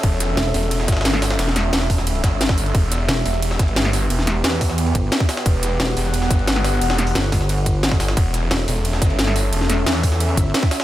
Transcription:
<<
  \new Staff \with { instrumentName = "Analog synth pad" } { \time 4/4 \key e \dorian \tempo 4 = 177 << { e''1~ | e''1~ | e''1~ | e''1 |
fis''1~ | fis''1 | e''1~ | e''1 | } \\ { <cis' a'>1~ | <cis' a'>1 | <b g'>1~ | <b g'>1~ |
<b g'>1~ | <b g'>1 | <cis' a'>1~ | <cis' a'>1 | } >> }
  \new Staff \with { instrumentName = "Wobble bass" } { \clef bass \time 4/4 \key e \dorian r4 e,,8 r2 r8 | r1 | r4 e,,8 r2 r8 | r2 r8 g,,8 r4 |
r4 e,,8 r2 r8 | r4 g,,2~ g,,8 g,,8 | r4 e,,8 r2 r8 | r2 r8 g,,8 r4 | }
  \new Staff \with { instrumentName = "Detuned saw bass" } { \clef bass \time 4/4 \key e \dorian e,,4 r8 e,,4 g,,4. | e,,4 e,,4. g,,4. | e,,4 r8 e,,4 g,,4. | e,,4 e,4. r4. |
e,,4 r8 e,,4 g,,4. | e,,4 r2. | e,,4 r8 e,,4 g,,4. | e,,4 e,4. r4. | }
  \new DrumStaff \with { instrumentName = "Drums" } \drummode { \time 4/4 <hh bd cymr>8 <hh cymr sn>8 <hh cymr sn>8 <hho cymr>16 cymr16 <hh cymr>16 sn16 <hh bd cymr sn>32 <cymr sn>32 <cymr sn>32 <cymr sn>32 <hh cymr sn>16 sn16 <hho cymr sn>16 <cymr sn>16 | <hh cymr sn>16 sn16 <hh cymr sn>8 <hh cymr sn>16 sn16 <hho bd>16 sn16 <hh cymr>16 cymr16 <hh bd cymr sn>8 <hh cymr sn>16 <bd cymr sn>16 hho16 cymr16 | <hh bd cymr>8 <hh cymr sn>8 <hh cymr sn>8 <hho cymr>16 cymr16 <hh cymr>16 sn16 <hh bd cymr sn>16 cymr16 <hh cymr sn>16 sn16 <hho cymr sn>8 | <hh cymr>16 sn16 <hh cymr sn>8 <hh cymr sn>16 sn16 <hho bd>16 sn16 <hh cymr>16 cymr16 <hh bd cymr>8 <hh cymr sn>16 <bd sn>16 <hho cymr sn>16 <cymr sn>16 |
<hh bd cymr>8 <hh cymr sn>8 <hh cymr sn>8 <hho cymr>16 cymr16 <hh cymr>16 sn16 <hh bd cymr sn>16 cymr16 <hh cymr sn>16 sn16 <hho cymr sn>16 sn16 | <hh hho cymr>16 <cymr sn>16 <hh sn>16 hho16 <hh cymr sn>16 sn16 <hho bd sn>16 sn16 <hh cymr>16 cymr16 <hh bd cymr>8 <hh cymr sn>16 <bd cymr sn>16 <hho cymr sn>16 <cymr sn>16 | <hh bd cymr>8 <hh cymr sn>8 <hh cymr sn>8 <hho cymr>16 cymr16 <hh cymr>16 sn16 <hh bd cymr sn>16 cymr16 <hh cymr sn>16 sn16 <hho cymr sn>8 | <hh cymr>16 sn16 <hh cymr sn>8 <hh cymr sn>16 sn16 <hho bd>16 sn16 <hh cymr>16 cymr16 <hh bd cymr>8 <hh cymr sn>16 <bd sn>16 <hho cymr sn>16 <cymr sn>16 | }
>>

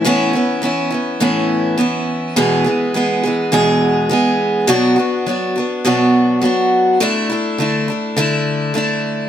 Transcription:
\new Staff \with { instrumentName = "Steel-string acoustic guitar" } { \time 4/4 \key a \major \tempo 4 = 103 <a, e b cis' e'>8 <b cis' e'>8 <e b cis' e'>8 <b cis' e'>8 <a, e b cis' e'>4 <e b cis' e'>4 | <e, b, e gis b gis'>8 <e gis b gis'>8 <e gis b gis'>8 <e gis b gis'>8 <e, b, e gis b gis'>4 <e gis b gis'>4 | <b, fis b d' fis'>8 <b d' fis'>8 <fis b d' fis'>8 <b d' fis'>8 <b, fis b d' fis'>4 <fis b d' fis'>4 | <d a d' e'>8 <a d' e'>8 <d a d' e'>8 <a d' e'>8 <d a d' e'>4 <d a d' e'>4 | }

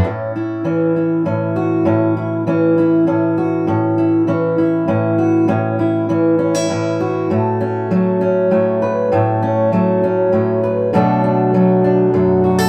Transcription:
\new Staff \with { instrumentName = "Steel-string acoustic guitar" } { \time 6/8 \key a \major \tempo 4. = 66 << { cis'8 e'8 cis'8 e'8 cis'8 fis'8 | cis'8 e'8 cis'8 e'8 cis'8 fis'8 | cis'8 e'8 cis'8 e'8 cis'8 fis'8 | cis'8 e'8 cis'8 cis'16 e'16 cis'8 fis'8 |
a8 cis'8 a8 cis'8 a8 b'8 | a8 cis'8 a8 cis'8 a8 b'8 | <fis a d' a'>8 d'8 a8 d'8 a8 fis'16 a'16 | } \\ { a,4 e4 a,4 | a,4 e4 a,4 | a,4 e4 a,4 | a,4 e4 a,4 |
a,4 fis4 a,4 | a,4 fis4 a,4 | b,4 fis4 fis,4 | } >> }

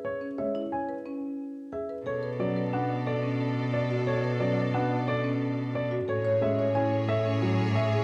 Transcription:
<<
  \new Staff \with { instrumentName = "Grand piano" } { \time 6/4 \key b \dorian \tempo 4 = 179 cis''8 r8 e''8 r8 gis''8 r2 r8 e''8 r8 | cis''8 r8 d''8 r8 fis''8 r8 d''8 r4. d''8 r8 | cis''8 r8 d''8 r8 fis''8 r8 d''8 r4. d''8 r8 | cis''8 r8 e''8 r8 gis''8 r8 e''8 r4. e''8 r8 | }
  \new Staff \with { instrumentName = "String section" } { \time 6/4 \key b \dorian r1. | <a' d''>1.~ | <a' d''>1~ <a' d''>4. r8 | <gis' cis''>1. | }
  \new Staff \with { instrumentName = "Marimba" } { \time 6/4 \key b \dorian r8 cis'8 cis''8 e'8 r8 b'8 cis'8 r4. gis'8 b'8 | a'8 b'8 cis'8 b'8 d'8 r8 a'8 cis'8 r4. fis'8 | a'8 b'8 cis'8 b'8 d'8 r8 a'8 cis'8 r4. fis'8 | a'8 cis''8 cis'8 cis''8 e'8 r8 a'8 cis'8 r4. gis'8 | }
  \new Staff \with { instrumentName = "Grand piano" } { \clef bass \time 6/4 \key b \dorian r4 gis8 r8 cis'8 r2. r8 | r4 fis8 r8 b8 r2. r8 | r4 fis8 r8 b8 r2. r8 | r4 gis8 r8 cis'8 r4. fis8 r4. | }
  \new Staff \with { instrumentName = "Cello" } { \clef bass \time 6/4 \key b \dorian r1. | b,1.~ | b,1. | a,1. | }
>>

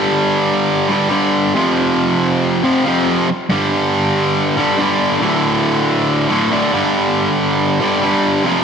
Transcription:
\new Staff \with { instrumentName = "Distorted electric guitar" } { \clef bass \time 4/4 \key g \major \tempo 4 = 139 <g, d g>2 <g, d g>8 <g, d g>4 <f, c f>8~ | <f, c f>2 <f, c f>8 <f, c f>4 r8 | <g, d g>2~ <g, d g>8 <g, d g>8 <g, d g>4 | <d, a, d>2~ <d, a, d>8 <d, a, d>8 <d, a, d>8 <g, d g>8~ |
<g, d g>2 <g, d g>8 <g, d g>4 <f, c f>8 | }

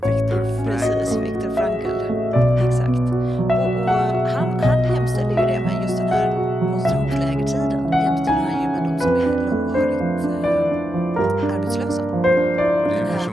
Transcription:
\new Staff \with { instrumentName = "Grand piano" } { \time 3/4 \key b \mixolydian \tempo 4 = 82 << { cis''4 dis''4 e''4 | d''4. e''8 fis''4 | dis''4 e''4 fis''4 | e''4. fis''8 gis''4 |
b'4 c''4 d''4 | bes'4. c''8 d''4 | } \\ { \tuplet 3/2 { a,,8 fis'8 cis'8 fis'8 a8 fis'8 gis'8 fis'8 a8 } | \tuplet 3/2 { b,,8 fis'8 b8 fis'8 fis8 fis'8 gis'8 fis'8 fis8 } | \tuplet 3/2 { b,,8 fis'8 gis8 fis'8 fis8 fis'8 gis'8 fis'8 fis8 } | \tuplet 3/2 { cis,8 cis'8 gis8 cis'8 e8 cis'8 dis'8 cis'8 e8 } |
\tuplet 3/2 { f,8 d'8 a8 d'8 f8 d'8 e'8 d'8 f8 } | \tuplet 3/2 { g,8 d'8 bes8 d'8 f8 d'8 e'8 d'8 f8 } | } >> }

